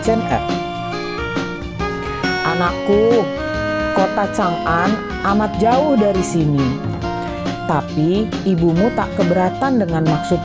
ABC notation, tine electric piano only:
X:1
M:4/4
L:1/8
Q:"Swing" 1/4=138
K:A#phr
V:1 name="Tine electric piano"
[E,A,=DE] z [E,A,DE] z [E,A,DE] z [E,A,DE] z | [F,A,CF] z [F,A,CF] z [F,A,CF] z [F,A,CF] z | [G,B,DG] z [G,B,DG] z [G,B,DG] z [G,B,DG] z | [G,CEG] z [G,CEG] z [G,CEG] z [G,CEG] z |
[E,A,=DE] z [E,A,DE] z [E,A,DE] [E,A,DE] [E,A,DG] z | [E,G,CE] z [E,G,CE] z [E,G,CE] [E,G,CE] [E,G,CE] z |]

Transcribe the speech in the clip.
Chen E. Anakku, Kota Chang'an amat jauh dari sini. Tapi ibumu tak keberatan dengan maksud